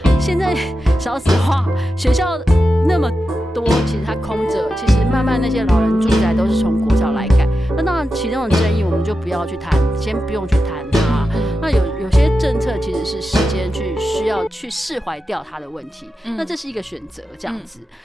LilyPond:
<<
  \new Staff \with { instrumentName = "Clean electric guitar" } { \time 12/8 \key a \mixolydian \tempo 4. = 50 a'4 r2 a'2~ a'16 a'8 g'16~ | g'16 c'8. a2 r2. | r2. a'2~ a'16 a'8 a'16 | }
  \new Staff \with { instrumentName = "Upright piano" } { \time 12/8 \key a \mixolydian <e' fis' c''>8 <e' fis' a'>8 <e' fis' c''>8 <e' fis' c''>8 <e' fis' c''>8 <e' fis' b'>8 <e' fis' c''>8 <e' fis' b'>8 <e' fis' c''>8 <e' fis' c''>8 <e' fis' c''>8 <e' fis' d''>8 | <cis' g' b'>8 <e' g' b'>8 <cis' g' b'>8 <cis' g' b'>8 <cis' g' b'>8 <cis' g' b'>8 <cis' g' b'>8 <cis' g' b'>8 <cis' g' b'>8 <cis' g' b'>8 <cis' g' cis''>8 <cis' g' cis''>8 | <cis' g' b'>8 <cis' g' cis''>8 <cis' g' b'>8 <cis' g' cis''>8 <cis' g' b'>8 <cis' g' cis''>8 <cis' g' cis''>8 <cis' g' cis''>8 <cis' g' a'>8 <cis' g' b'>8 <cis' g' b'>8 <cis' g' cis''>8 | }
  \new Staff \with { instrumentName = "Clean electric guitar" } { \time 12/8 \key a \mixolydian <d fis c' e'>8 r4 <d fis c' e'>8 r2 r8 <d fis c' e'>8 r4 | <a, g b cis'>8 r4 <a, g b cis'>8 r2 r8 <a, g b cis'>8 r4 | r4. <a, g b cis'>8 r2 r8 <a, g b cis'>8 r4 | }
  \new Staff \with { instrumentName = "Fingered electric bass" } { \clef bass \time 12/8 \key a \mixolydian d,4. fis,4. e,4. d,4. | a,,4. cis,4. b,,4. e,4. | cis,4. a,,4. b,,4. cis,4. | }
  \new DrumStaff \with { instrumentName = "Drums" } \drummode { \time 12/8 <hh bd>4 <hh bd>8 <hh sn>4 <hh bd>8 <hh bd>4 hh8 <hh sn>4 hh8 | <hh bd>4 <hh bd>8 <hh sn>4 <hh bd>8 <hh bd>4 hh8 <hh sn>4 hh8 | <hh bd>4 <hh bd>8 <hh sn>4 <hh bd>8 <hh bd>4 hh8 <hh sn>4 hh8 | }
>>